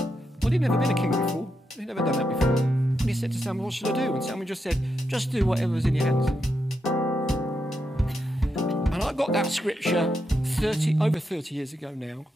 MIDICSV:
0, 0, Header, 1, 4, 480
1, 0, Start_track
1, 0, Tempo, 429185
1, 464, Time_signature, 3, 2, 24, 8
1, 12461, End_track
2, 0, Start_track
2, 0, Title_t, "Grand piano"
2, 0, Program_c, 0, 0
2, 766, Note_on_c, 0, 53, 60
2, 771, Note_on_c, 0, 55, 58
2, 775, Note_on_c, 0, 59, 49
2, 780, Note_on_c, 0, 62, 60
2, 786, Note_on_c, 0, 67, 67
2, 1219, Note_off_c, 0, 53, 0
2, 1223, Note_off_c, 0, 55, 0
2, 1225, Note_off_c, 0, 59, 0
2, 1227, Note_off_c, 0, 62, 0
2, 1230, Note_off_c, 0, 67, 0
2, 1236, Note_on_c, 0, 53, 67
2, 1242, Note_on_c, 0, 55, 57
2, 1250, Note_on_c, 0, 59, 56
2, 1251, Note_on_c, 0, 62, 60
2, 1259, Note_on_c, 0, 67, 76
2, 1396, Note_off_c, 0, 53, 0
2, 1399, Note_off_c, 0, 55, 0
2, 1403, Note_off_c, 0, 59, 0
2, 1404, Note_off_c, 0, 62, 0
2, 1408, Note_off_c, 0, 67, 0
2, 2205, Note_on_c, 0, 52, 71
2, 2210, Note_on_c, 0, 55, 63
2, 2219, Note_on_c, 0, 58, 60
2, 2221, Note_on_c, 0, 60, 57
2, 2225, Note_on_c, 0, 67, 65
2, 2660, Note_off_c, 0, 52, 0
2, 2662, Note_off_c, 0, 55, 0
2, 2667, Note_off_c, 0, 58, 0
2, 2668, Note_off_c, 0, 60, 0
2, 2670, Note_off_c, 0, 67, 0
2, 2683, Note_on_c, 0, 52, 62
2, 2685, Note_on_c, 0, 55, 67
2, 2697, Note_on_c, 0, 58, 65
2, 2699, Note_on_c, 0, 60, 65
2, 2700, Note_on_c, 0, 70, 75
2, 2840, Note_off_c, 0, 52, 0
2, 2841, Note_off_c, 0, 55, 0
2, 2846, Note_off_c, 0, 58, 0
2, 2847, Note_off_c, 0, 60, 0
2, 2848, Note_off_c, 0, 70, 0
2, 4283, Note_on_c, 0, 52, 52
2, 4288, Note_on_c, 0, 55, 50
2, 4291, Note_on_c, 0, 58, 44
2, 4294, Note_on_c, 0, 60, 46
2, 4301, Note_on_c, 0, 67, 57
2, 4773, Note_off_c, 0, 52, 0
2, 4776, Note_off_c, 0, 55, 0
2, 4777, Note_off_c, 0, 58, 0
2, 4779, Note_off_c, 0, 60, 0
2, 4782, Note_off_c, 0, 67, 0
2, 6696, Note_on_c, 0, 52, 45
2, 6701, Note_on_c, 0, 55, 46
2, 6704, Note_on_c, 0, 58, 46
2, 6709, Note_on_c, 0, 60, 46
2, 6716, Note_on_c, 0, 67, 55
2, 6983, Note_off_c, 0, 52, 0
2, 6986, Note_off_c, 0, 55, 0
2, 6987, Note_off_c, 0, 58, 0
2, 6990, Note_off_c, 0, 60, 0
2, 6993, Note_off_c, 0, 67, 0
2, 7651, Note_on_c, 0, 52, 60
2, 7657, Note_on_c, 0, 55, 52
2, 7664, Note_on_c, 0, 58, 51
2, 7668, Note_on_c, 0, 60, 59
2, 7670, Note_on_c, 0, 67, 70
2, 9000, Note_off_c, 0, 52, 0
2, 9003, Note_off_c, 0, 55, 0
2, 9006, Note_off_c, 0, 58, 0
2, 9008, Note_off_c, 0, 60, 0
2, 9009, Note_off_c, 0, 67, 0
2, 9568, Note_on_c, 0, 53, 47
2, 9576, Note_on_c, 0, 55, 45
2, 9578, Note_on_c, 0, 58, 43
2, 9584, Note_on_c, 0, 62, 46
2, 9587, Note_on_c, 0, 67, 49
2, 9860, Note_off_c, 0, 53, 0
2, 9864, Note_off_c, 0, 55, 0
2, 9865, Note_off_c, 0, 58, 0
2, 9868, Note_off_c, 0, 62, 0
2, 9870, Note_off_c, 0, 67, 0
2, 10374, Note_on_c, 0, 53, 51
2, 10377, Note_on_c, 0, 57, 40
2, 10383, Note_on_c, 0, 60, 51
2, 10388, Note_on_c, 0, 63, 46
2, 10394, Note_on_c, 0, 72, 53
2, 10527, Note_off_c, 0, 53, 0
2, 10528, Note_off_c, 0, 57, 0
2, 10531, Note_off_c, 0, 60, 0
2, 10534, Note_off_c, 0, 63, 0
2, 10537, Note_off_c, 0, 72, 0
2, 11017, Note_on_c, 0, 53, 59
2, 11020, Note_on_c, 0, 57, 49
2, 11030, Note_on_c, 0, 60, 47
2, 11032, Note_on_c, 0, 63, 53
2, 11038, Note_on_c, 0, 69, 61
2, 11304, Note_off_c, 0, 53, 0
2, 11306, Note_off_c, 0, 57, 0
2, 11311, Note_off_c, 0, 60, 0
2, 11312, Note_off_c, 0, 63, 0
2, 11315, Note_off_c, 0, 69, 0
2, 12461, End_track
3, 0, Start_track
3, 0, Title_t, "Upright bass"
3, 0, Program_c, 1, 32
3, 0, Note_on_c, 1, 50, 80
3, 419, Note_off_c, 1, 50, 0
3, 477, Note_on_c, 1, 47, 88
3, 1220, Note_off_c, 1, 47, 0
3, 2695, Note_on_c, 1, 48, 107
3, 3297, Note_off_c, 1, 48, 0
3, 3358, Note_on_c, 1, 46, 85
3, 4100, Note_off_c, 1, 46, 0
3, 5273, Note_on_c, 1, 48, 82
3, 6018, Note_off_c, 1, 48, 0
3, 6048, Note_on_c, 1, 46, 91
3, 6500, Note_off_c, 1, 46, 0
3, 6536, Note_on_c, 1, 48, 94
3, 6984, Note_off_c, 1, 48, 0
3, 7015, Note_on_c, 1, 50, 101
3, 7178, Note_off_c, 1, 50, 0
3, 7192, Note_on_c, 1, 48, 74
3, 7493, Note_off_c, 1, 48, 0
3, 8156, Note_on_c, 1, 50, 93
3, 8901, Note_off_c, 1, 50, 0
3, 8936, Note_on_c, 1, 48, 83
3, 9385, Note_off_c, 1, 48, 0
3, 9419, Note_on_c, 1, 50, 90
3, 9866, Note_off_c, 1, 50, 0
3, 9906, Note_on_c, 1, 52, 94
3, 10064, Note_off_c, 1, 52, 0
3, 10087, Note_on_c, 1, 50, 78
3, 10269, Note_off_c, 1, 50, 0
3, 11531, Note_on_c, 1, 48, 86
3, 11821, Note_off_c, 1, 48, 0
3, 11828, Note_on_c, 1, 50, 94
3, 12004, Note_off_c, 1, 50, 0
3, 12004, Note_on_c, 1, 51, 103
3, 12461, Note_off_c, 1, 51, 0
3, 12461, End_track
4, 0, Start_track
4, 0, Title_t, "Drums"
4, 462, Note_on_c, 9, 42, 39
4, 573, Note_off_c, 9, 42, 0
4, 945, Note_on_c, 9, 42, 46
4, 1057, Note_off_c, 9, 42, 0
4, 1257, Note_on_c, 9, 42, 43
4, 1369, Note_off_c, 9, 42, 0
4, 1429, Note_on_c, 9, 42, 39
4, 1541, Note_off_c, 9, 42, 0
4, 1904, Note_on_c, 9, 42, 39
4, 2016, Note_off_c, 9, 42, 0
4, 2381, Note_on_c, 9, 42, 48
4, 2493, Note_off_c, 9, 42, 0
4, 2692, Note_on_c, 9, 42, 45
4, 2804, Note_off_c, 9, 42, 0
4, 2866, Note_on_c, 9, 42, 39
4, 2978, Note_off_c, 9, 42, 0
4, 3342, Note_on_c, 9, 42, 45
4, 3454, Note_off_c, 9, 42, 0
4, 3818, Note_on_c, 9, 42, 42
4, 3929, Note_off_c, 9, 42, 0
4, 4304, Note_on_c, 9, 42, 52
4, 4416, Note_off_c, 9, 42, 0
4, 4776, Note_on_c, 9, 42, 38
4, 4888, Note_off_c, 9, 42, 0
4, 5261, Note_on_c, 9, 42, 43
4, 5373, Note_off_c, 9, 42, 0
4, 5572, Note_on_c, 9, 42, 40
4, 5683, Note_off_c, 9, 42, 0
4, 5742, Note_on_c, 9, 42, 33
4, 5853, Note_off_c, 9, 42, 0
4, 6220, Note_on_c, 9, 42, 33
4, 6332, Note_off_c, 9, 42, 0
4, 6709, Note_on_c, 9, 42, 40
4, 6821, Note_off_c, 9, 42, 0
4, 7193, Note_on_c, 9, 42, 44
4, 7305, Note_off_c, 9, 42, 0
4, 7500, Note_on_c, 9, 42, 37
4, 7612, Note_off_c, 9, 42, 0
4, 7663, Note_on_c, 9, 42, 39
4, 7775, Note_off_c, 9, 42, 0
4, 8146, Note_on_c, 9, 42, 45
4, 8258, Note_off_c, 9, 42, 0
4, 8631, Note_on_c, 9, 42, 36
4, 8742, Note_off_c, 9, 42, 0
4, 9108, Note_on_c, 9, 42, 41
4, 9220, Note_off_c, 9, 42, 0
4, 9593, Note_on_c, 9, 42, 40
4, 9705, Note_off_c, 9, 42, 0
4, 10074, Note_on_c, 9, 42, 45
4, 10185, Note_off_c, 9, 42, 0
4, 10553, Note_on_c, 9, 42, 43
4, 10665, Note_off_c, 9, 42, 0
4, 11033, Note_on_c, 9, 42, 47
4, 11145, Note_off_c, 9, 42, 0
4, 11346, Note_on_c, 9, 42, 38
4, 11458, Note_off_c, 9, 42, 0
4, 11510, Note_on_c, 9, 42, 34
4, 11622, Note_off_c, 9, 42, 0
4, 11995, Note_on_c, 9, 42, 41
4, 12106, Note_off_c, 9, 42, 0
4, 12461, End_track
0, 0, End_of_file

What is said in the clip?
Well, he'd never been a king before. He'd never done that before. And he said to Samuel, What should I do? And Samuel just said, Just do whatever's in your hands. And I got that scripture 30, over 30 years ago now.